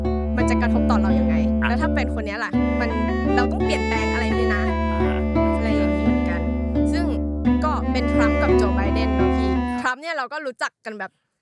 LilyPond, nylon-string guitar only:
\new Staff \with { instrumentName = "Nylon-string guitar" } { \time 7/8 \key b \phrygian \tempo 4 = 86 fis'8 e'8 d'8 c'4 d'4 | b4 d'8 fis'8 e'8 fis'4 | fis'8 e'8 d'8 b4 d'4 | b4 d'8 fis'8 e'8 fis'4 | }